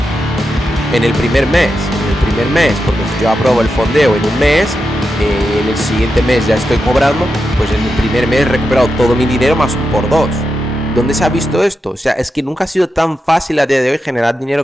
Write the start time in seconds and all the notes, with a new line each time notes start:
Already playing: D2 A2 D3
0.00 D1 D2 A2 D3
0.20 D1
0.38 D1 D2 A2 D3, snare, crash
0.57 D1 D2 A2 D3, kick
0.67 kick
0.76 D1 D2 A2 D3, kick, crash
0.97 D1
1.14 D1 D2 A2 D3, snare, crash
1.34 F#1 D2 A2 D3, kick
1.53 G1 G2 D3 G3, kick, crash
1.74 G1
1.92 G1 G2 D3 G3, snare, crash
2.11 G1 G2 D3 G3, kick
2.21 kick
2.30 G1 G2 D3 G3, kick, crash
2.50 G1
2.69 G#1 G2 D3 G3, snare, crash
2.88 A1 A2 E3 A3, kick
3.08 A1 A2 E3 A3, crash
3.28 A1
3.46 A1 A2 E3 A3, snare, crash
3.66 A1 A2 E3 A3, kick
3.75 kick
3.85 A1 A2 E3 A3, kick, crash
4.06 A1
4.24 A1 A2 E3 A3, snare, crash
4.43 D1 D2 A2 D3, kick
4.63 D1 D2 A2 D3, crash
4.83 D1
5.02 D1 D2 A2 D3, snare, crash
5.21 D1 D2 A2 D3, kick
5.25 D2
5.31 kick
5.41 D1 D2 A2 D3, kick, crash
5.60 D1
5.79 D1 D2 A2 D3, snare, crash
5.99 D1 D2 A2 D3, kick
6.17 D1 D2 A2 D3, kick, crash
6.37 D1
6.56 D1 D2 A2 D3, snare, crash
6.75 D1 D2 A2 D3, kick
6.80 D2
6.86 kick
6.95 D1 D2 A2 D3, kick, crash
7.15 D1
7.34 D1 D2 A2 D3, snare, crash
7.53 D1 D2 A2 D3, kick
7.72 D1 D2 A2 D3 A3 F#4, kick, crash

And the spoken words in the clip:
en el primer mes, en el primer mes, porque si yo apruebo el fondeo en un mes eh, y en el siguiente mes ya estoy cobrando, pues en el primer mes he recuperado todo mi dinero más un por dos. ¿Dónde se ha visto esto? O sea, es que nunca ha sido tan fácil a día de hoy generar dinero